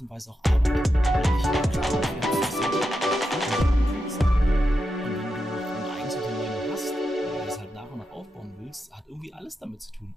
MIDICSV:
0, 0, Header, 1, 7, 480
1, 0, Start_track
1, 0, Key_signature, 2, "major"
1, 0, Tempo, 394737
1, 554, Time_signature, 4, 2, 24, 8
1, 10738, End_track
2, 0, Start_track
2, 0, Title_t, "Soft synth lead"
2, 0, Program_c, 0, 80
2, 1273, Note_on_c, 0, 78, 91
2, 1416, Note_off_c, 0, 78, 0
2, 1516, Note_on_c, 0, 83, 97
2, 1658, Note_off_c, 0, 83, 0
2, 1753, Note_on_c, 0, 81, 93
2, 1831, Note_off_c, 0, 81, 0
2, 1876, Note_on_c, 0, 81, 75
2, 1952, Note_off_c, 0, 81, 0
2, 2713, Note_on_c, 0, 83, 85
2, 2790, Note_off_c, 0, 83, 0
2, 2836, Note_on_c, 0, 83, 75
2, 2912, Note_off_c, 0, 83, 0
2, 3074, Note_on_c, 0, 86, 94
2, 3170, Note_off_c, 0, 86, 0
2, 3193, Note_on_c, 0, 86, 87
2, 3271, Note_off_c, 0, 86, 0
2, 3313, Note_on_c, 0, 86, 79
2, 3390, Note_off_c, 0, 86, 0
2, 3673, Note_on_c, 0, 86, 97
2, 3816, Note_off_c, 0, 86, 0
2, 4274, Note_on_c, 0, 86, 89
2, 4351, Note_off_c, 0, 86, 0
2, 4392, Note_on_c, 0, 86, 75
2, 4470, Note_off_c, 0, 86, 0
2, 5116, Note_on_c, 0, 86, 76
2, 5259, Note_off_c, 0, 86, 0
2, 10738, End_track
3, 0, Start_track
3, 0, Title_t, "Supersaw synth"
3, 0, Program_c, 1, 81
3, 550, Note_on_c, 1, 62, 76
3, 551, Note_on_c, 1, 66, 73
3, 551, Note_on_c, 1, 69, 74
3, 551, Note_on_c, 1, 73, 73
3, 551, Note_on_c, 1, 78, 89
3, 665, Note_off_c, 1, 62, 0
3, 665, Note_off_c, 1, 66, 0
3, 665, Note_off_c, 1, 69, 0
3, 665, Note_off_c, 1, 73, 0
3, 665, Note_off_c, 1, 78, 0
3, 788, Note_on_c, 1, 66, 93
3, 788, Note_on_c, 1, 73, 90
3, 788, Note_on_c, 1, 78, 108
3, 789, Note_on_c, 1, 62, 99
3, 789, Note_on_c, 1, 69, 91
3, 883, Note_off_c, 1, 62, 0
3, 883, Note_off_c, 1, 66, 0
3, 883, Note_off_c, 1, 69, 0
3, 883, Note_off_c, 1, 73, 0
3, 883, Note_off_c, 1, 78, 0
3, 909, Note_on_c, 1, 62, 91
3, 909, Note_on_c, 1, 66, 76
3, 909, Note_on_c, 1, 69, 79
3, 909, Note_on_c, 1, 78, 97
3, 910, Note_on_c, 1, 73, 78
3, 1024, Note_off_c, 1, 62, 0
3, 1024, Note_off_c, 1, 66, 0
3, 1024, Note_off_c, 1, 69, 0
3, 1024, Note_off_c, 1, 73, 0
3, 1024, Note_off_c, 1, 78, 0
3, 1149, Note_on_c, 1, 69, 91
3, 1150, Note_on_c, 1, 66, 91
3, 1150, Note_on_c, 1, 78, 112
3, 1151, Note_on_c, 1, 62, 100
3, 1151, Note_on_c, 1, 73, 92
3, 1264, Note_off_c, 1, 66, 0
3, 1264, Note_off_c, 1, 69, 0
3, 1264, Note_off_c, 1, 78, 0
3, 1265, Note_off_c, 1, 62, 0
3, 1265, Note_off_c, 1, 73, 0
3, 1389, Note_on_c, 1, 81, 82
3, 1390, Note_on_c, 1, 62, 72
3, 1390, Note_on_c, 1, 66, 69
3, 1390, Note_on_c, 1, 69, 72
3, 1390, Note_on_c, 1, 73, 69
3, 1493, Note_off_c, 1, 81, 0
3, 1494, Note_off_c, 1, 62, 0
3, 1494, Note_off_c, 1, 66, 0
3, 1494, Note_off_c, 1, 69, 0
3, 1494, Note_off_c, 1, 73, 0
3, 1508, Note_on_c, 1, 69, 77
3, 1509, Note_on_c, 1, 62, 78
3, 1509, Note_on_c, 1, 66, 77
3, 1509, Note_on_c, 1, 73, 78
3, 1509, Note_on_c, 1, 78, 87
3, 1624, Note_off_c, 1, 62, 0
3, 1624, Note_off_c, 1, 66, 0
3, 1624, Note_off_c, 1, 69, 0
3, 1624, Note_off_c, 1, 73, 0
3, 1624, Note_off_c, 1, 78, 0
3, 1750, Note_on_c, 1, 78, 97
3, 1751, Note_on_c, 1, 62, 90
3, 1751, Note_on_c, 1, 66, 83
3, 1751, Note_on_c, 1, 69, 79
3, 1751, Note_on_c, 1, 73, 80
3, 1843, Note_off_c, 1, 78, 0
3, 1844, Note_off_c, 1, 62, 0
3, 1844, Note_off_c, 1, 66, 0
3, 1844, Note_off_c, 1, 69, 0
3, 1844, Note_off_c, 1, 73, 0
3, 1871, Note_on_c, 1, 69, 80
3, 1872, Note_on_c, 1, 66, 80
3, 1872, Note_on_c, 1, 73, 81
3, 1872, Note_on_c, 1, 76, 100
3, 1873, Note_on_c, 1, 62, 87
3, 2084, Note_off_c, 1, 66, 0
3, 2084, Note_off_c, 1, 69, 0
3, 2084, Note_off_c, 1, 73, 0
3, 2084, Note_off_c, 1, 76, 0
3, 2085, Note_off_c, 1, 62, 0
3, 2110, Note_on_c, 1, 78, 109
3, 2111, Note_on_c, 1, 69, 89
3, 2111, Note_on_c, 1, 73, 86
3, 2112, Note_on_c, 1, 62, 97
3, 2112, Note_on_c, 1, 66, 87
3, 2324, Note_off_c, 1, 62, 0
3, 2324, Note_off_c, 1, 66, 0
3, 2324, Note_off_c, 1, 69, 0
3, 2324, Note_off_c, 1, 73, 0
3, 2324, Note_off_c, 1, 78, 0
3, 2350, Note_on_c, 1, 78, 91
3, 2351, Note_on_c, 1, 62, 81
3, 2351, Note_on_c, 1, 66, 74
3, 2351, Note_on_c, 1, 69, 74
3, 2351, Note_on_c, 1, 73, 74
3, 2454, Note_off_c, 1, 62, 0
3, 2454, Note_off_c, 1, 66, 0
3, 2454, Note_off_c, 1, 69, 0
3, 2454, Note_off_c, 1, 73, 0
3, 2454, Note_off_c, 1, 78, 0
3, 2470, Note_on_c, 1, 64, 74
3, 2471, Note_on_c, 1, 71, 71
3, 2471, Note_on_c, 1, 76, 87
3, 2585, Note_off_c, 1, 64, 0
3, 2585, Note_off_c, 1, 71, 0
3, 2585, Note_off_c, 1, 76, 0
3, 2708, Note_on_c, 1, 64, 92
3, 2708, Note_on_c, 1, 71, 92
3, 2709, Note_on_c, 1, 62, 97
3, 2709, Note_on_c, 1, 67, 95
3, 2709, Note_on_c, 1, 76, 111
3, 2803, Note_off_c, 1, 62, 0
3, 2803, Note_off_c, 1, 64, 0
3, 2803, Note_off_c, 1, 67, 0
3, 2803, Note_off_c, 1, 71, 0
3, 2803, Note_off_c, 1, 76, 0
3, 2829, Note_on_c, 1, 62, 90
3, 2829, Note_on_c, 1, 64, 82
3, 2829, Note_on_c, 1, 71, 81
3, 2829, Note_on_c, 1, 76, 99
3, 2830, Note_on_c, 1, 67, 83
3, 2943, Note_off_c, 1, 62, 0
3, 2943, Note_off_c, 1, 64, 0
3, 2944, Note_off_c, 1, 67, 0
3, 2944, Note_off_c, 1, 71, 0
3, 2944, Note_off_c, 1, 76, 0
3, 3070, Note_on_c, 1, 67, 92
3, 3070, Note_on_c, 1, 71, 93
3, 3071, Note_on_c, 1, 62, 99
3, 3071, Note_on_c, 1, 64, 88
3, 3071, Note_on_c, 1, 76, 109
3, 3178, Note_off_c, 1, 62, 0
3, 3178, Note_off_c, 1, 64, 0
3, 3178, Note_off_c, 1, 67, 0
3, 3178, Note_off_c, 1, 71, 0
3, 3178, Note_off_c, 1, 76, 0
3, 3309, Note_on_c, 1, 71, 72
3, 3310, Note_on_c, 1, 79, 87
3, 3311, Note_on_c, 1, 62, 76
3, 3311, Note_on_c, 1, 66, 69
3, 3311, Note_on_c, 1, 67, 72
3, 3414, Note_off_c, 1, 62, 0
3, 3414, Note_off_c, 1, 66, 0
3, 3414, Note_off_c, 1, 67, 0
3, 3414, Note_off_c, 1, 71, 0
3, 3414, Note_off_c, 1, 79, 0
3, 3431, Note_on_c, 1, 66, 75
3, 3431, Note_on_c, 1, 67, 76
3, 3432, Note_on_c, 1, 78, 89
3, 3545, Note_off_c, 1, 66, 0
3, 3545, Note_off_c, 1, 67, 0
3, 3545, Note_off_c, 1, 78, 0
3, 3670, Note_on_c, 1, 67, 84
3, 3671, Note_on_c, 1, 62, 91
3, 3671, Note_on_c, 1, 71, 85
3, 3671, Note_on_c, 1, 78, 98
3, 3672, Note_on_c, 1, 66, 85
3, 3764, Note_off_c, 1, 62, 0
3, 3764, Note_off_c, 1, 66, 0
3, 3764, Note_off_c, 1, 67, 0
3, 3764, Note_off_c, 1, 71, 0
3, 3764, Note_off_c, 1, 78, 0
3, 3791, Note_on_c, 1, 62, 87
3, 3791, Note_on_c, 1, 67, 82
3, 3791, Note_on_c, 1, 76, 96
3, 3792, Note_on_c, 1, 66, 82
3, 3793, Note_on_c, 1, 71, 80
3, 4004, Note_off_c, 1, 62, 0
3, 4004, Note_off_c, 1, 67, 0
3, 4004, Note_off_c, 1, 76, 0
3, 4005, Note_off_c, 1, 66, 0
3, 4005, Note_off_c, 1, 71, 0
3, 4031, Note_on_c, 1, 66, 91
3, 4032, Note_on_c, 1, 62, 100
3, 4032, Note_on_c, 1, 67, 87
3, 4032, Note_on_c, 1, 71, 94
3, 4032, Note_on_c, 1, 78, 107
3, 4244, Note_off_c, 1, 66, 0
3, 4244, Note_off_c, 1, 67, 0
3, 4244, Note_off_c, 1, 71, 0
3, 4244, Note_off_c, 1, 78, 0
3, 4245, Note_off_c, 1, 62, 0
3, 4273, Note_on_c, 1, 66, 73
3, 4274, Note_on_c, 1, 62, 84
3, 4274, Note_on_c, 1, 67, 75
3, 4274, Note_on_c, 1, 71, 73
3, 4274, Note_on_c, 1, 78, 86
3, 4375, Note_off_c, 1, 66, 0
3, 4376, Note_off_c, 1, 62, 0
3, 4376, Note_off_c, 1, 67, 0
3, 4376, Note_off_c, 1, 71, 0
3, 4376, Note_off_c, 1, 78, 0
3, 4389, Note_on_c, 1, 69, 80
3, 4389, Note_on_c, 1, 78, 98
3, 4390, Note_on_c, 1, 62, 88
3, 4390, Note_on_c, 1, 66, 81
3, 4390, Note_on_c, 1, 73, 82
3, 4525, Note_off_c, 1, 69, 0
3, 4526, Note_off_c, 1, 62, 0
3, 4526, Note_off_c, 1, 66, 0
3, 4526, Note_off_c, 1, 73, 0
3, 4526, Note_off_c, 1, 78, 0
3, 5112, Note_on_c, 1, 62, 87
3, 5112, Note_on_c, 1, 66, 78
3, 5112, Note_on_c, 1, 73, 79
3, 5112, Note_on_c, 1, 78, 95
3, 5113, Note_on_c, 1, 69, 79
3, 9157, Note_off_c, 1, 62, 0
3, 9157, Note_off_c, 1, 66, 0
3, 9157, Note_off_c, 1, 73, 0
3, 9157, Note_off_c, 1, 78, 0
3, 9158, Note_off_c, 1, 69, 0
3, 10738, End_track
4, 0, Start_track
4, 0, Title_t, "Analog synth pad"
4, 0, Program_c, 2, 89
4, 554, Note_on_c, 2, 50, 78
4, 554, Note_on_c, 2, 61, 75
4, 554, Note_on_c, 2, 66, 90
4, 2455, Note_off_c, 2, 50, 0
4, 2455, Note_off_c, 2, 61, 0
4, 2455, Note_off_c, 2, 66, 0
4, 2472, Note_on_c, 2, 55, 91
4, 2473, Note_on_c, 2, 62, 71
4, 2474, Note_on_c, 2, 52, 75
4, 3186, Note_off_c, 2, 62, 0
4, 3187, Note_off_c, 2, 52, 0
4, 3194, Note_on_c, 2, 59, 72
4, 3195, Note_on_c, 2, 54, 78
4, 4374, Note_off_c, 2, 55, 0
4, 4380, Note_off_c, 2, 54, 0
4, 4382, Note_off_c, 2, 59, 0
4, 4393, Note_on_c, 2, 62, 77
4, 4394, Note_on_c, 2, 54, 83
4, 4394, Note_on_c, 2, 73, 96
4, 8464, Note_off_c, 2, 62, 0
4, 8465, Note_off_c, 2, 54, 0
4, 8465, Note_off_c, 2, 73, 0
4, 10738, End_track
5, 0, Start_track
5, 0, Title_t, "808-style bass"
5, 0, Program_c, 3, 38
5, 553, Note_on_c, 3, 26, 92
5, 770, Note_off_c, 3, 26, 0
5, 793, Note_on_c, 3, 26, 97
5, 890, Note_off_c, 3, 26, 0
5, 914, Note_on_c, 3, 26, 90
5, 1130, Note_off_c, 3, 26, 0
5, 1155, Note_on_c, 3, 26, 98
5, 1371, Note_off_c, 3, 26, 0
5, 1395, Note_on_c, 3, 26, 99
5, 1491, Note_off_c, 3, 26, 0
5, 1513, Note_on_c, 3, 26, 100
5, 1730, Note_off_c, 3, 26, 0
5, 1755, Note_on_c, 3, 26, 97
5, 1851, Note_off_c, 3, 26, 0
5, 1873, Note_on_c, 3, 26, 98
5, 2090, Note_off_c, 3, 26, 0
5, 2113, Note_on_c, 3, 38, 99
5, 2330, Note_off_c, 3, 38, 0
5, 2353, Note_on_c, 3, 38, 100
5, 2449, Note_off_c, 3, 38, 0
5, 2473, Note_on_c, 3, 28, 99
5, 2690, Note_off_c, 3, 28, 0
5, 2714, Note_on_c, 3, 28, 95
5, 2811, Note_off_c, 3, 28, 0
5, 2834, Note_on_c, 3, 40, 97
5, 3074, Note_on_c, 3, 28, 103
5, 3092, Note_off_c, 3, 40, 0
5, 3314, Note_on_c, 3, 31, 100
5, 3332, Note_off_c, 3, 28, 0
5, 3410, Note_off_c, 3, 31, 0
5, 3435, Note_on_c, 3, 31, 100
5, 3650, Note_off_c, 3, 31, 0
5, 3674, Note_on_c, 3, 31, 99
5, 3770, Note_off_c, 3, 31, 0
5, 3795, Note_on_c, 3, 31, 99
5, 4011, Note_off_c, 3, 31, 0
5, 4034, Note_on_c, 3, 43, 100
5, 4250, Note_off_c, 3, 43, 0
5, 4274, Note_on_c, 3, 31, 104
5, 4370, Note_off_c, 3, 31, 0
5, 4395, Note_on_c, 3, 26, 98
5, 4529, Note_off_c, 3, 26, 0
5, 5114, Note_on_c, 3, 26, 94
5, 5785, Note_off_c, 3, 26, 0
5, 10738, End_track
6, 0, Start_track
6, 0, Title_t, "Riser"
6, 0, Program_c, 4, 103
6, 552, Note_on_c, 4, 60, 76
6, 4393, Note_off_c, 4, 60, 0
6, 10738, End_track
7, 0, Start_track
7, 0, Title_t, "Drums"
7, 553, Note_on_c, 9, 36, 94
7, 553, Note_on_c, 9, 39, 49
7, 553, Note_on_c, 9, 42, 83
7, 674, Note_off_c, 9, 36, 0
7, 674, Note_off_c, 9, 39, 0
7, 674, Note_off_c, 9, 42, 0
7, 793, Note_on_c, 9, 42, 73
7, 915, Note_off_c, 9, 42, 0
7, 1033, Note_on_c, 9, 36, 91
7, 1034, Note_on_c, 9, 42, 84
7, 1155, Note_off_c, 9, 36, 0
7, 1156, Note_off_c, 9, 42, 0
7, 1272, Note_on_c, 9, 39, 55
7, 1272, Note_on_c, 9, 42, 63
7, 1394, Note_off_c, 9, 39, 0
7, 1394, Note_off_c, 9, 42, 0
7, 1513, Note_on_c, 9, 36, 97
7, 1513, Note_on_c, 9, 39, 59
7, 1513, Note_on_c, 9, 42, 81
7, 1635, Note_off_c, 9, 36, 0
7, 1635, Note_off_c, 9, 39, 0
7, 1635, Note_off_c, 9, 42, 0
7, 1753, Note_on_c, 9, 42, 72
7, 1873, Note_on_c, 9, 39, 57
7, 1874, Note_off_c, 9, 42, 0
7, 1992, Note_on_c, 9, 42, 80
7, 1994, Note_on_c, 9, 36, 100
7, 1995, Note_off_c, 9, 39, 0
7, 2113, Note_off_c, 9, 42, 0
7, 2113, Note_on_c, 9, 42, 64
7, 2115, Note_off_c, 9, 36, 0
7, 2233, Note_off_c, 9, 42, 0
7, 2233, Note_on_c, 9, 39, 66
7, 2233, Note_on_c, 9, 42, 50
7, 2273, Note_off_c, 9, 42, 0
7, 2273, Note_on_c, 9, 42, 69
7, 2313, Note_off_c, 9, 42, 0
7, 2313, Note_on_c, 9, 42, 84
7, 2355, Note_off_c, 9, 39, 0
7, 2435, Note_off_c, 9, 42, 0
7, 2474, Note_on_c, 9, 36, 95
7, 2474, Note_on_c, 9, 39, 75
7, 2474, Note_on_c, 9, 42, 85
7, 2595, Note_off_c, 9, 36, 0
7, 2595, Note_off_c, 9, 39, 0
7, 2595, Note_off_c, 9, 42, 0
7, 2713, Note_on_c, 9, 39, 83
7, 2713, Note_on_c, 9, 42, 71
7, 2834, Note_off_c, 9, 39, 0
7, 2834, Note_off_c, 9, 42, 0
7, 2953, Note_on_c, 9, 39, 89
7, 2953, Note_on_c, 9, 42, 83
7, 2954, Note_on_c, 9, 36, 98
7, 3074, Note_off_c, 9, 39, 0
7, 3074, Note_off_c, 9, 42, 0
7, 3075, Note_off_c, 9, 36, 0
7, 3193, Note_on_c, 9, 39, 88
7, 3193, Note_on_c, 9, 42, 63
7, 3315, Note_off_c, 9, 39, 0
7, 3315, Note_off_c, 9, 42, 0
7, 3433, Note_on_c, 9, 39, 88
7, 3433, Note_on_c, 9, 42, 79
7, 3434, Note_on_c, 9, 36, 104
7, 3554, Note_off_c, 9, 39, 0
7, 3554, Note_on_c, 9, 39, 84
7, 3555, Note_off_c, 9, 42, 0
7, 3556, Note_off_c, 9, 36, 0
7, 3674, Note_off_c, 9, 39, 0
7, 3674, Note_on_c, 9, 39, 98
7, 3674, Note_on_c, 9, 42, 70
7, 3794, Note_off_c, 9, 39, 0
7, 3794, Note_on_c, 9, 39, 85
7, 3795, Note_off_c, 9, 42, 0
7, 3913, Note_off_c, 9, 39, 0
7, 3913, Note_on_c, 9, 39, 99
7, 3913, Note_on_c, 9, 42, 77
7, 3914, Note_on_c, 9, 36, 100
7, 4033, Note_off_c, 9, 39, 0
7, 4033, Note_off_c, 9, 42, 0
7, 4033, Note_on_c, 9, 39, 90
7, 4033, Note_on_c, 9, 42, 61
7, 4036, Note_off_c, 9, 36, 0
7, 4153, Note_off_c, 9, 39, 0
7, 4153, Note_off_c, 9, 42, 0
7, 4153, Note_on_c, 9, 39, 102
7, 4153, Note_on_c, 9, 42, 48
7, 4194, Note_off_c, 9, 42, 0
7, 4194, Note_on_c, 9, 42, 64
7, 4234, Note_off_c, 9, 42, 0
7, 4234, Note_on_c, 9, 42, 83
7, 4274, Note_off_c, 9, 39, 0
7, 4276, Note_on_c, 9, 39, 94
7, 4356, Note_off_c, 9, 42, 0
7, 4395, Note_on_c, 9, 36, 108
7, 4397, Note_off_c, 9, 39, 0
7, 4516, Note_off_c, 9, 36, 0
7, 5115, Note_on_c, 9, 36, 115
7, 5236, Note_off_c, 9, 36, 0
7, 10738, End_track
0, 0, End_of_file